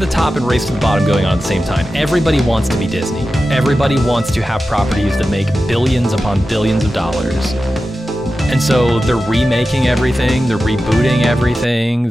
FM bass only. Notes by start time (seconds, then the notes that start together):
0.18 A1
0.81 D2
2.70 A1
3.34 D2
3.83 A1
5.23 G1
7.76 A1
8.39 D2
8.88 A1
9.53 G#1
10.28 A1
10.92 D2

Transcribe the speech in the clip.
the top and race to the bottom going on at the same time. Everybody wants to be Disney. Everybody wants to have properties that make billions upon billions of dollars. And so they're remaking everything, they're rebooting everything,